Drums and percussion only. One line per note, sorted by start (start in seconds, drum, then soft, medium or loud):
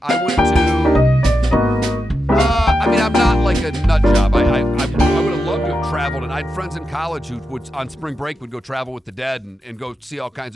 0.09 snare medium
0.28 snare medium
0.37 brush sweep soft
0.37 kick soft
0.55 kick medium
0.55 ride medium
0.66 hi-hat pedal soft
0.95 brush sweep soft
0.95 kick soft
1.24 snare medium
1.24 hi-hat pedal soft
1.42 snare soft
1.53 brush sweep soft
1.53 kick soft
1.82 snare medium
1.82 hi-hat pedal medium
2.10 brush sweep soft
2.10 kick soft
2.39 snare medium
2.39 hi-hat pedal soft
2.67 brush sweep soft
2.67 kick soft
2.96 snare medium
2.96 hi-hat pedal medium
3.14 snare medium
3.14 ride medium
3.25 brush sweep soft
3.54 snare medium
3.54 hi-hat pedal soft
3.73 snare soft
3.84 brush sweep soft
3.84 kick soft
4.15 snare medium
4.15 hi-hat pedal medium
4.46 brush sweep soft
4.46 kick soft
4.78 snare medium
4.78 hi-hat pedal medium
4.99 kick medium
4.99 crash medium